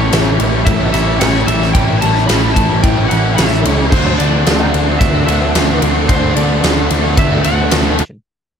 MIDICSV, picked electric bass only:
0, 0, Header, 1, 2, 480
1, 0, Start_track
1, 0, Tempo, 542495
1, 1549, Time_signature, 4, 2, 24, 8
1, 7128, End_track
2, 0, Start_track
2, 0, Title_t, "Picked electric bass"
2, 0, Program_c, 0, 34
2, 110, Note_on_c, 0, 33, 101
2, 323, Note_off_c, 0, 33, 0
2, 352, Note_on_c, 0, 33, 97
2, 564, Note_off_c, 0, 33, 0
2, 590, Note_on_c, 0, 33, 96
2, 803, Note_off_c, 0, 33, 0
2, 829, Note_on_c, 0, 33, 98
2, 1042, Note_off_c, 0, 33, 0
2, 1067, Note_on_c, 0, 33, 82
2, 1281, Note_off_c, 0, 33, 0
2, 1303, Note_on_c, 0, 33, 91
2, 1519, Note_off_c, 0, 33, 0
2, 1550, Note_on_c, 0, 33, 98
2, 1763, Note_off_c, 0, 33, 0
2, 1793, Note_on_c, 0, 33, 89
2, 2004, Note_off_c, 0, 33, 0
2, 2029, Note_on_c, 0, 33, 92
2, 2242, Note_off_c, 0, 33, 0
2, 2273, Note_on_c, 0, 33, 90
2, 2484, Note_off_c, 0, 33, 0
2, 2512, Note_on_c, 0, 33, 88
2, 2724, Note_off_c, 0, 33, 0
2, 2758, Note_on_c, 0, 33, 88
2, 2967, Note_off_c, 0, 33, 0
2, 2997, Note_on_c, 0, 33, 93
2, 3207, Note_off_c, 0, 33, 0
2, 3238, Note_on_c, 0, 37, 89
2, 3447, Note_off_c, 0, 37, 0
2, 3474, Note_on_c, 0, 38, 91
2, 3685, Note_off_c, 0, 38, 0
2, 3717, Note_on_c, 0, 38, 90
2, 3927, Note_off_c, 0, 38, 0
2, 3955, Note_on_c, 0, 38, 87
2, 4166, Note_off_c, 0, 38, 0
2, 4197, Note_on_c, 0, 38, 89
2, 4407, Note_off_c, 0, 38, 0
2, 4434, Note_on_c, 0, 38, 88
2, 4645, Note_off_c, 0, 38, 0
2, 4674, Note_on_c, 0, 38, 88
2, 4885, Note_off_c, 0, 38, 0
2, 4912, Note_on_c, 0, 38, 92
2, 5124, Note_off_c, 0, 38, 0
2, 5151, Note_on_c, 0, 38, 98
2, 5363, Note_off_c, 0, 38, 0
2, 5391, Note_on_c, 0, 38, 100
2, 5603, Note_off_c, 0, 38, 0
2, 5634, Note_on_c, 0, 38, 87
2, 5845, Note_off_c, 0, 38, 0
2, 5872, Note_on_c, 0, 38, 93
2, 6084, Note_off_c, 0, 38, 0
2, 6116, Note_on_c, 0, 38, 94
2, 6326, Note_off_c, 0, 38, 0
2, 6349, Note_on_c, 0, 38, 100
2, 6562, Note_off_c, 0, 38, 0
2, 6595, Note_on_c, 0, 38, 98
2, 6805, Note_off_c, 0, 38, 0
2, 6834, Note_on_c, 0, 38, 88
2, 7044, Note_off_c, 0, 38, 0
2, 7074, Note_on_c, 0, 38, 86
2, 7128, Note_off_c, 0, 38, 0
2, 7128, End_track
0, 0, End_of_file